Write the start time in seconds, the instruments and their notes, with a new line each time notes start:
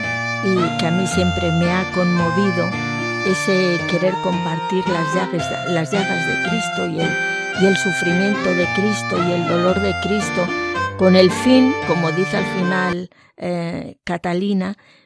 Already playing: harmonica D5
0.03 steel-string acoustic guitar A#2
0.55 steel-string acoustic guitar D3 A#3 D4 F4, harmonica F5
1.10 steel-string acoustic guitar F2, harmonica F5
1.64 steel-string acoustic guitar D3 A#3 D4 F4, harmonica D5
1.91 harmonica D5
2.17 steel-string acoustic guitar A#2, harmonica C5
2.44 harmonica D5
2.71 steel-string acoustic guitar D3 A#3 D4 F4, harmonica D5
2.99 steel-string acoustic guitar D4 F4
3.25 steel-string acoustic guitar D3
3.79 steel-string acoustic guitar D#3
4.04 harmonica A#4
4.32 steel-string acoustic guitar F3
4.85 steel-string acoustic guitar F3 G3 C4 G4, harmonica C5
5.12 steel-string acoustic guitar C4 G4
5.38 steel-string acoustic guitar C3, harmonica F5
5.65 harmonica F5
5.92 steel-string acoustic guitar F3 G3 C4 G4, harmonica G5
6.46 steel-string acoustic guitar F3, harmonica F5
6.72 harmonica F5
6.99 steel-string acoustic guitar F3 G3 C4 G4, harmonica G5
7.53 steel-string acoustic guitar C3, harmonica G5
8.08 steel-string acoustic guitar F3 G3 C4 G4
8.33 steel-string acoustic guitar C4 G4, harmonica D5
8.62 steel-string acoustic guitar A#2
9.13 steel-string acoustic guitar D3 A#3 D4 F4, harmonica F5
9.41 steel-string acoustic guitar D4 F4
9.67 steel-string acoustic guitar F2, harmonica F5
10.21 steel-string acoustic guitar D3 A#3 D4 F4, harmonica D5
10.47 steel-string acoustic guitar D4 F4, harmonica D5
10.74 steel-string acoustic guitar G2, harmonica C5
11.01 harmonica D5
11.28 steel-string acoustic guitar G3 A#3 D4 A4, harmonica D5
11.55 steel-string acoustic guitar D4 A4
11.82 steel-string acoustic guitar D3
12.35 steel-string acoustic guitar G3 A#3 D4 A4
12.61 steel-string acoustic guitar D4 A4, harmonica C5
12.89 steel-string acoustic guitar G2, harmonica D5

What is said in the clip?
y que a mí siempre me ha conmovido ese querer compartir las llagas, las llagas de Cristo y el, y el sufrimiento de Cristo y el dolor de Cristo, con el fin, como dice al final eh, Catalina,